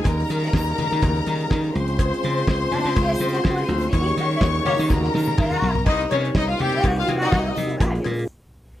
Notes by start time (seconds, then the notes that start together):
Already playing: D#4
0.04 D#2 C#3 G3 A#3 A#4 A#5, kick, closed hi-hat, cowbell, muted conga
0.20 closed hi-hat
0.29 D#3, closed hi-hat, muted conga
0.44 closed hi-hat
0.53 D#2, kick, snare, cowbell, high conga
0.68 closed hi-hat
0.78 D#3, closed hi-hat, low conga
0.91 D#3, closed hi-hat
1.02 D#2, kick, closed hi-hat, cowbell, muted conga, low conga
1.15 closed hi-hat
1.26 D#3, closed hi-hat, muted conga
1.41 closed hi-hat
1.50 D#3, kick, snare, cowbell, high conga
1.64 closed hi-hat
1.74 C#2 G#3 C4 F4 C5 C6, closed hi-hat, high conga
1.88 closed hi-hat
1.99 kick, closed hi-hat, cowbell
2.14 closed hi-hat
2.23 C#3, closed hi-hat, muted conga
2.38 closed hi-hat
2.47 C#2, kick, snare, cowbell, high conga
2.62 closed hi-hat
2.71 C#3, closed hi-hat, low conga
2.85 C#3, closed hi-hat
2.96 C#2, kick, closed hi-hat, cowbell, muted conga
3.09 closed hi-hat
3.20 C#3, closed hi-hat, muted conga
3.34 closed hi-hat
3.44 C#3, kick, snare, cowbell, high conga
3.58 closed hi-hat
3.69 D2, closed hi-hat, high conga
3.81 closed hi-hat
3.92 D#2 C#3 G3 A#3 D#4 C#5 C#6, kick, closed hi-hat, cowbell, muted conga
4.08 closed hi-hat
4.16 D#3, closed hi-hat, muted conga
4.31 closed hi-hat
4.41 D#2, kick, snare, cowbell, high conga
4.55 closed hi-hat
4.65 D#3 A#3 G4 C#5, closed hi-hat, low conga
4.78 D#3, snare, closed hi-hat
4.90 D#2 A#4 A#5, kick, snare, cowbell, muted conga, low conga
5.04 snare
5.14 D#3, high tom, muted conga
5.28 high tom
5.38 D#3, kick, mid tom, cowbell, high conga
5.51 mid tom
5.62 B1, floor tom, high conga
5.75 floor tom
5.86 C2 C3 G3 A#3 D#4 D#5, kick, crash, cowbell
6.01 closed hi-hat
6.11 C3 C#4 C#5, closed hi-hat, cowbell, muted conga
6.25 closed hi-hat
6.35 C2 D#4 D#5, kick, snare, cowbell, high conga
6.49 F4 F5, closed hi-hat
6.59 C3 G4 G5, closed hi-hat, low conga
6.72 snare, closed hi-hat
6.83 C2, kick, closed hi-hat, cowbell, muted conga
6.96 F4 F5, closed hi-hat
7.07 C3, closed hi-hat, cowbell, muted conga
7.22 D#4 D#5, closed hi-hat
7.32 C2, kick, snare, cowbell, high conga
7.46 closed hi-hat
7.57 C3, open hi-hat, high conga
7.69 closed hi-hat
7.80 A#1 C#3 G#3 F4, kick, closed hi-hat, cowbell
7.95 closed hi-hat
8.04 A#2, closed hi-hat, cowbell, muted conga
8.19 closed hi-hat